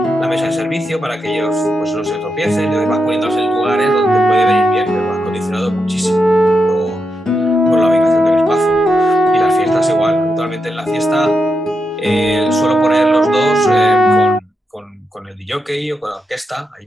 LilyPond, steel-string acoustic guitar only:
\new Staff \with { instrumentName = "Steel-string acoustic guitar" } { \time 6/8 \key cis \minor \tempo 4. = 50 << { cis'4 cis'8 gis'8 gis'8 gis'8 | gis'4 dis'2 | <fis a cis' fis'>4 a8 cis'8 fis'8 cis'8 | b4 b8 e'8 e'8 e'8 |
<e cis'>4 cis'8 gis'8 gis'8 gis'8 | gis'4 dis'2 | } \\ { cis8 e2~ e8 | gis,8 b4 b,8 a,8 gis,8 | fis,8 fis2~ fis8 | b,8 e2~ e8 |
cis8 e2~ e8 | gis,8 b4 b,8 a,8 gis,8 | } >> }